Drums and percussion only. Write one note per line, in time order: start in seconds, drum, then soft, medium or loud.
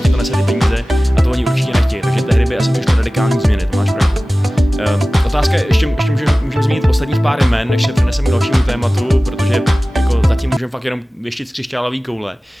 0.05 kick loud
0.05 closed hi-hat medium
0.05 shaker medium
0.20 closed hi-hat medium
0.20 shaker medium
0.34 open hi-hat medium
0.34 shaker medium
0.48 closed hi-hat medium
0.48 shaker medium
0.61 kick loud
0.61 snare medium
0.61 clap loud
0.61 closed hi-hat medium
0.61 tambourine medium
0.61 shaker medium
0.77 closed hi-hat medium
0.77 shaker medium
0.90 open hi-hat medium
0.90 shaker medium
1.05 closed hi-hat medium
1.05 shaker medium
1.18 kick loud
1.18 closed hi-hat medium
1.18 shaker medium
1.33 closed hi-hat medium
1.33 shaker medium
1.46 open hi-hat medium
1.46 shaker medium
1.62 closed hi-hat medium
1.62 shaker medium
1.75 kick loud
1.75 snare medium
1.75 clap loud
1.75 closed hi-hat medium
1.75 tambourine loud
1.75 shaker medium
1.90 closed hi-hat medium
1.90 shaker medium
2.03 open hi-hat medium
2.03 shaker medium
2.18 closed hi-hat medium
2.18 shaker medium
2.31 kick loud
2.31 closed hi-hat medium
2.31 shaker medium
2.46 closed hi-hat medium
2.46 shaker medium
2.60 open hi-hat medium
2.60 shaker medium
2.74 closed hi-hat medium
2.74 shaker medium
2.88 kick loud
2.88 snare medium
2.88 clap loud
2.88 closed hi-hat medium
2.88 tambourine medium
2.88 shaker medium
3.03 closed hi-hat medium
3.03 shaker medium
3.16 open hi-hat medium
3.16 shaker medium
3.31 closed hi-hat medium
3.31 shaker medium
3.45 kick loud
3.45 closed hi-hat medium
3.45 shaker medium
3.60 closed hi-hat medium
3.60 shaker medium
3.73 open hi-hat medium
3.73 shaker medium
3.88 closed hi-hat medium
3.88 shaker medium
4.01 kick loud
4.01 snare loud
4.01 clap loud
4.01 closed hi-hat medium
4.01 tambourine loud
4.01 shaker medium
4.16 closed hi-hat medium
4.16 shaker medium
4.30 open hi-hat medium
4.30 shaker medium
4.45 closed hi-hat medium
4.45 shaker medium
4.58 kick loud
4.58 closed hi-hat medium
4.58 shaker medium
4.73 closed hi-hat medium
4.73 shaker medium
4.86 open hi-hat medium
4.86 shaker medium
5.01 closed hi-hat medium
5.01 shaker medium
5.14 kick loud
5.14 snare medium
5.14 clap loud
5.14 closed hi-hat medium
5.14 tambourine medium
5.14 shaker medium
5.29 closed hi-hat medium
5.29 shaker medium
5.43 open hi-hat medium
5.43 shaker medium
5.58 closed hi-hat medium
5.58 shaker medium
5.71 kick loud
6.27 kick loud
6.27 snare loud
6.27 clap loud
6.27 tambourine loud
6.84 kick loud
7.41 kick loud
7.41 snare medium
7.41 clap loud
7.41 tambourine medium
7.97 kick loud
7.97 closed hi-hat medium
7.97 shaker medium
8.12 closed hi-hat medium
8.12 shaker medium
8.26 open hi-hat medium
8.26 shaker medium
8.41 closed hi-hat medium
8.41 shaker medium
8.54 kick loud
8.54 snare medium
8.54 clap loud
8.54 closed hi-hat medium
8.54 tambourine loud
8.54 shaker medium
8.69 closed hi-hat medium
8.69 shaker medium
8.82 open hi-hat medium
8.82 shaker medium
8.97 closed hi-hat medium
8.97 shaker medium
9.10 kick loud
9.10 closed hi-hat medium
9.10 shaker medium
9.25 closed hi-hat medium
9.25 shaker medium
9.39 open hi-hat medium
9.39 shaker medium
9.54 closed hi-hat medium
9.54 shaker medium
9.67 kick loud
9.67 snare medium
9.67 clap loud
9.67 closed hi-hat medium
9.67 tambourine medium
9.67 shaker medium
9.82 closed hi-hat medium
9.82 shaker medium
9.96 open hi-hat medium
9.96 shaker medium
10.10 closed hi-hat medium
10.10 shaker medium
10.24 kick loud
10.24 closed hi-hat medium
10.24 shaker medium
10.39 closed hi-hat medium
10.39 shaker medium
10.52 open hi-hat medium
10.52 shaker medium